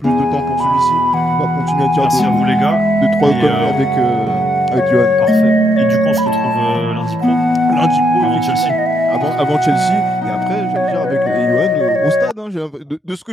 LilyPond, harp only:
\new Staff \with { instrumentName = "Harp" } { \clef bass \time 3/4 \key e \major \tempo 4 = 59 e,8 b,8 e4 gis4 | fis,8 cis8 fis4 a4 | a,8 e8 b4 e'4 | b,8 fis8 dis'4 fis'4 | }